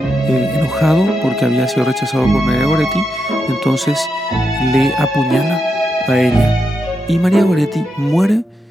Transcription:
<<
  \new Staff \with { instrumentName = "Violin section" } { \time 4/4 \key cis \minor \tempo 4 = 59 e''4. gis''8 cis'''4. b''8 | a''4 gis''4 fis''8 r4. | }
  \new Staff \with { instrumentName = "Violin section" } { \time 4/4 \key cis \minor cis''4 gis'4 e''4 cis''8 e''8 | fis''8 cis''8 e''4 dis''8 cis''8 a'8 b'8 | }
  \new Staff \with { instrumentName = "Viola section" } { \time 4/4 \key cis \minor r4 <gis e'>4 r4 <gis e'>4 | r4 <fis e'>4 r4 <fis e'>4 | }
  \new Staff \with { instrumentName = "Cello section" } { \clef bass \time 4/4 \key cis \minor cis4 r4 gis,4 r4 | a,4 r4 a,4 r4 | }
  \new Staff \with { instrumentName = "Double bass section" } { \clef bass \time 4/4 \key cis \minor cis,4 r4 gis,,4 r4 | a,,4 r4 a,,4 r4 | }
>>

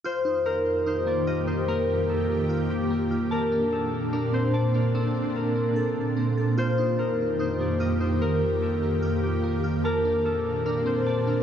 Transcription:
<<
  \new Staff \with { instrumentName = "Harp" } { \time 4/4 \key f \mixolydian \tempo 4 = 147 c''4 bes'4 c''8 d''8 ees''8 c''8 | bes'4 a'4. g'4. | bes'4 a'4 bes'8 c''8 d''8 bes'8 | a'4 bes'4 r2 |
c''4 bes'4 c''8 d''8 ees''8 c''8 | bes'4 a'4. g'4. | bes'4 a'4 bes'8 c''8 d''8 bes'8 | }
  \new Staff \with { instrumentName = "Synth keys" } { \time 4/4 \key f \mixolydian f'8 ees'4. ees'8 bes8 f'8 ees'8 | bes4. bes8 f'4 bes8 f'8 | a''8 d'4. d'8 c'8 a''8 d'8 | c'4. c'8 a'4 c'8 a'8 |
f'8 ees'4. ees'8 bes8 f'8 ees'8 | bes4. bes8 f'4 bes8 f'8 | a''8 d'4. d'8 c'8 a''8 d'8 | }
  \new Staff \with { instrumentName = "Ambient pad" } { \time 4/4 \key f \mixolydian <f, ees bes g'>1~ | <f, ees bes g'>1 | <bes, bes c' d'>1~ | <bes, bes c' d'>1 |
<f, ees bes g'>1~ | <f, ees bes g'>1 | <bes, bes c' d'>1 | }
>>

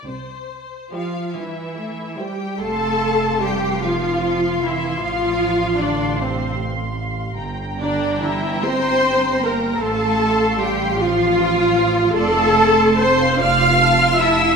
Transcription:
<<
  \new Staff \with { instrumentName = "Violin section" } { \time 6/8 \key c \major \tempo 4. = 50 c''4 f''8 e''4 g''8 | \key f \major a''4 g''8 f''4 e''8 | f''4 d''8 c''8 r4 | r8 d''8 e''8 c'''4 bes''8 |
a''4 g''8 f''4. | \key d \dorian a''4 c'''8 f'''4 e'''8 | }
  \new Staff \with { instrumentName = "Violin section" } { \time 6/8 \key c \major << { r4 <g' c''>8 r4 <g' c''>8 | \key f \major c'''2.~ | c'''2. | bes''2. |
c'''2. | \key d \dorian c'''2. | } \\ { r2. | f''2.~ | f''2. | g''2. |
f''2. | d''16 f''16 a''16 c'''16 a''16 f''16 d''16 f''16 a''16 c'''16 a''16 f''16 | } >> }
  \new Staff \with { instrumentName = "Viola section" } { \time 6/8 \key c \major << { r4 <g e' f'>8 e'4 g'8 | \key f \major a'4 g'8 f'4 e'8 | f'4 d'8 c'8 r4 | r8 d'8 e'8 c''4 bes'8 |
a'4 g'8 f'4. | \key d \dorian a'4 c''8 f''4 e''8 | } \\ { r4. e8 a8 g8 | r2. | r2. | r2. |
r2. | r2. | } >> }
  \new Staff \with { instrumentName = "Cello section" } { \clef bass \time 6/8 \key c \major << { r4 f8 e4 g8 | \key f \major a4 g8 f4 e8 | f4 d8 c8 r4 | r8 d8 e8 c'4 bes8 |
a4 g8 f4. | \key d \dorian a4 c'8 f'4 e'8 | } \\ { c4 r8 g,4. | r2. | r2. | r2. |
r2. | r2. | } >> }
  \new Staff \with { instrumentName = "Double bass section" } { \clef bass \time 6/8 \key c \major c,4 r2 | \key f \major f,,2. | a,,2. | g,,2. |
a,,2. | \key d \dorian f,,4. f,,4. | }
>>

